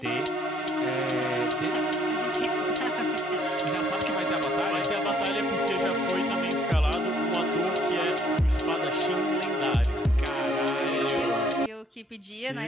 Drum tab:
HH |--x---x---x---x-|--x---x---x---x-|--x---x---x---x-|--x---x---x---x-|
BD |----------------|----------------|----------------|----------------|

HH |--x---x---x---x-|--x---x---x---x-|--x---x---x---x-|
BD |o---------------|o------------o--|o---------------|